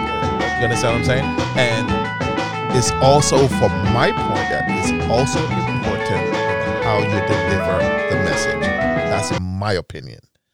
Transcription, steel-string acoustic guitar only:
0.23 0.33 E3 medium
0.23 0.33 A3 medium
0.23 0.34 E4 medium
0.23 0.34 F#4 medium
0.73 0.82 E3 medium
0.73 0.83 A3 medium
0.73 0.83 E4 medium
0.73 0.83 F#4 medium
0.89 0.99 E3 medium
0.89 0.99 B3 medium
0.89 0.99 D4 medium
0.89 1.00 G#4 medium
1.21 1.31 E3 medium
1.21 1.32 B3 medium
1.21 1.32 D4 medium
1.21 1.32 G#4 medium
1.73 1.82 E3 medium
1.73 1.83 B3 medium
1.73 1.83 D4 medium
1.73 1.83 G#4 medium
1.89 1.98 E3 medium
1.89 1.99 A3 medium
1.89 1.99 C#4 medium
1.89 1.99 A4 medium
2.23 2.32 E3 medium
2.23 2.32 A3 medium
2.23 2.32 C#4 medium
2.23 2.33 A4 medium
2.71 2.80 E3 medium
2.71 2.81 A3 medium
2.71 2.81 C#4 medium
2.71 2.81 A4 medium
3.21 3.30 E3 medium
3.21 3.30 A3 medium
3.21 3.31 C#4 medium
3.21 3.31 A4 medium
3.69 3.79 E3 medium
3.69 3.79 A3 medium
3.69 3.79 C#4 medium
3.69 3.79 A4 medium
3.83 3.94 E3 medium
3.83 3.95 A3 medium
3.83 3.95 E4 medium
3.83 3.95 F#4 medium
4.18 4.28 E3 medium
4.18 4.29 A3 medium
4.18 4.29 E4 medium
4.18 4.29 F#4 medium
4.67 4.77 E3 medium
4.67 4.79 E4 medium
4.67 4.79 F#4 medium
4.67 muted steel-string acoustic guitar stroke medium
4.83 4.93 B3 medium
4.83 4.94 D4 medium
4.83 4.94 G#4 medium
5.16 5.27 B3 medium
5.16 5.28 D4 medium
5.16 5.28 G#4 medium
5.66 5.76 B3 medium
5.66 5.77 D4 medium
5.66 5.77 G#4 medium
5.82 5.93 E3 medium
5.82 5.93 A3 medium
5.82 5.93 C#4 medium
5.82 5.94 A4 medium
6.15 6.26 E3 medium
6.15 6.26 A3 medium
6.15 6.26 C#4 medium
6.15 6.27 A4 medium
6.64 6.75 E3 medium
6.64 6.76 C#4 medium
6.64 6.76 A4 medium
6.64 muted steel-string acoustic guitar stroke medium
7.16 7.26 E3 medium
7.16 7.26 A3 medium
7.16 7.27 C#4 medium
7.16 7.27 A4 medium
7.63 7.74 E3 medium
7.63 7.74 A3 medium
7.63 7.75 C#4 medium
7.63 7.75 A4 medium
7.80 7.91 E3 medium
7.80 7.91 A3 medium
7.80 7.91 E4 medium
7.80 7.92 F#4 medium
8.13 8.24 E3 medium
8.13 8.24 A3 medium
8.13 8.25 E4 medium
8.13 8.25 F#4 medium
8.62 8.74 A3 medium
8.62 8.74 E4 medium
8.62 8.74 F#4 medium
8.62 muted steel-string acoustic guitar stroke medium
8.80 8.90 E3 medium
8.80 8.91 B3 medium
8.80 8.91 D4 medium
8.80 8.91 G#4 medium
9.14 9.24 E3 medium
9.14 9.25 D4 medium

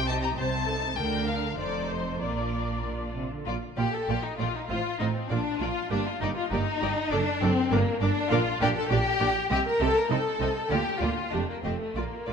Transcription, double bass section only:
0.00 0.30 C2 medium
0.38 0.90 C2 medium
0.97 1.54 D2 soft
1.58 2.19 F1 soft
2.21 3.26 A#1 soft
3.47 3.55 A#1 soft
3.78 3.86 A#1 medium
4.09 4.17 A#1 medium
4.40 4.48 A#1 medium
4.70 4.78 A1 soft
5.00 5.08 A1 medium
5.30 5.38 A#1 medium
5.60 5.68 A#1 medium
5.91 5.99 G1 medium
6.21 6.29 G1 medium
6.51 6.59 G1 medium
6.82 6.90 G1 medium
7.12 7.20 F#1 medium
7.42 7.50 F#1 medium
7.72 7.80 G1 medium
8.01 8.09 G1 medium
8.31 8.39 A#1 medium
8.60 8.68 A#1 medium
8.91 8.99 A#1 medium
9.21 9.29 A#1 medium
9.50 9.58 C2 medium
9.80 9.88 C2 medium
10.10 10.18 C2 medium
10.40 10.48 C2 medium
10.71 10.79 D2 medium
11.01 11.09 D2 medium
11.32 11.40 F1 medium
11.64 11.72 F1 medium
11.95 12.03 A#1 soft
12.28 12.32 A#1 soft

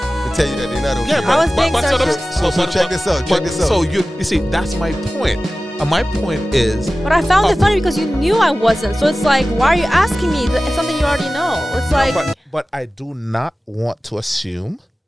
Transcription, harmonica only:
0.00 0.34 B4 medium
0.33 0.41 E5 medium
0.40 0.75 D#5 medium
0.76 1.85 G#5 loud
1.84 2.19 F#5 medium
2.20 3.23 F#5 medium
9.77 10.49 B4 medium
10.48 11.23 D#5 loud
11.21 11.92 F#5 loud
11.93 12.33 E5 loud

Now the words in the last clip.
they tell you that they're not okay. Yeah, right? I was being but, but so, sarcastic. So- so check this out, check but- this out. So you you see, that's my point. And my point is, but I found Oh. it funny because you knew I wasn't. So it's like, why are you asking me th- something you already know? It's no, like, but but I do not want to assume